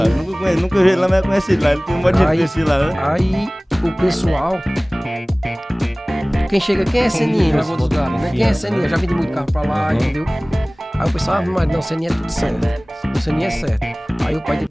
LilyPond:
<<
  \new Staff \with { instrumentName = "Clean electric guitar" } { \time 4/4 \key f \major \tempo 4 = 114 <ees' bes' d''>16 r16 <ees' bes' d''>16 <ees' bes' d''>16 r16 <ees' bes' d''>16 <ees' bes' d''>16 r8 <ees' bes' d''>16 <ees' bes' d''>16 r8 <ees' bes' d''>16 <g' a' e''>16 r16 | <g' a' e''>16 r16 <g' a' e''>16 <g' a' e''>16 r16 <g' a' e''>16 <g' a' e''>16 r8 <g' a' e''>16 <g' a' e''>16 r8 <g' a' e''>16 <a' d'' f''>8 | <a' d'' f''>8 <a' d'' f''>16 <a' d'' f''>16 r16 <a' d'' f''>16 <a' d'' f''>16 r8 <a' d'' f''>16 <a' d'' f''>16 r8 <a' d'' f''>16 <g' c'' f''>16 r16 | <g' c'' f''>16 r16 <g' c'' f''>16 <g' c'' f''>16 r16 <g' c'' f''>16 <g' c'' f''>16 r8 <g' c'' f''>16 <g' c'' f''>16 r8 <g' c'' f''>16 <g' c'' f''>16 r16 |
<ees' bes' d''>8 <ees' bes' d''>16 <ees' bes' d''>16 r16 <ees' bes' d''>16 <ees' bes' d''>16 r8 <ees' bes' d''>16 <ees' bes' d''>16 r8 <ees' bes' d''>16 <g' a' e''>16 r16 | <g' a' e''>16 r16 <g' a' e''>16 <g' a' e''>16 r16 <g' a' e''>16 <g' a' e''>16 r8 <g' a' e''>16 <g' a' e''>16 r8 <g' a' e''>16 <a' d'' f''>16 r16 | <a' d'' f''>16 r16 <a' d'' f''>16 <a' d'' f''>16 r16 <a' d'' f''>16 <a' d'' f''>16 r8 <a' d'' f''>16 <a' d'' f''>16 r8 <a' d'' f''>16 <g' c'' f''>16 r16 | }
  \new Staff \with { instrumentName = "Slap bass" } { \clef bass \time 4/4 \key f \major c,16 r8 d,16 r16 c,16 c8 r16 c,16 r16 d,16 c16 r16 f,,16 e,,16 | f,,16 r8 g,,16 r16 f,,16 f,8 f,,8 r8 a,,8 bes,,8~ | bes,,16 r8 c,16 r16 bes,,16 bes,8 r16 bes,16 r16 bes,,16 bes,16 r16 d,16 des,16 | d,16 r8 d,16 r16 d,16 d8 d,8 r8 f,8 b,,8 |
c,16 r8 d,16 r16 c,16 c8 r16 c,16 r16 d,16 c16 r16 f,,16 e,,16 | f,,16 r8 g,,16 r16 f,,16 f,8 f,,8 r8 a,,8 bes,,8~ | bes,,16 r8 c,16 r16 bes,,16 bes,8 r16 bes,16 r16 bes,,16 bes,16 r16 d,16 des,16 | }
  \new DrumStaff \with { instrumentName = "Drums" } \drummode { \time 4/4 <cymc hh bd>16 <hh sn>16 hh16 hh16 <hc hh bd sn>16 hh16 hh16 hh16 <hh bd>16 hh16 hh16 hh16 <hc hh bd sn>16 hh16 hho16 hh16 | <hh bd>16 <hh sn>16 hh16 hh16 <hc hh bd sn>16 hh16 hh16 hh16 <hh bd>16 hh16 hh16 hh16 <hc hh bd sn>16 hh16 hho16 hh16 | <hh bd>16 <hh sn>16 hh16 hh16 <hc hh bd sn>16 hh16 hh16 hh16 <hh bd>16 hh16 hh16 hh16 <hc hh bd sn>16 hh16 hho16 hh16 | <hh bd>16 <hh sn>16 hh16 hh16 <hc hh bd sn>16 hh16 hh16 hh16 <hh bd>16 hh16 hh16 <hh bd>16 <hc hh bd sn>16 hh16 hho16 hh16 |
<hh bd>16 <hh sn>16 hh16 hh16 <hc hh bd sn>16 hh16 hh16 hh16 <hh bd>16 hh16 hh16 hh16 <hc hh bd sn>16 hh16 hho16 hh16 | <hh bd>16 <hh sn>16 hh16 hh16 <hc hh bd sn>16 hh16 hh16 hh16 <hh bd>16 hh16 hh16 hh16 <hc hh bd sn>16 hh16 hho16 hh16 | <hh bd>16 <hh sn>16 hh16 hh16 <hc hh bd sn>16 hh16 hh16 hh16 <hh bd>16 hh16 hh16 hh16 <hc hh bd sn>16 hh16 hho16 hh16 | }
>>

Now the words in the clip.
Gatos. Nunca, conhe, nunca vi ele lá, mas é conhecido lá. Ele tem um monte de gente Aí- conhecido lá, né? aí o pessoal. Quem chega, quem é família Seninha, em Lagoa dos de Gatos, né? Quem é Seninha? né? Já vendi muito carro pra lá, Aham. entendeu? Aí o pessoal, ah, mas não, Seninha é tudo certo. O Seninha é certo. Aí o pai dele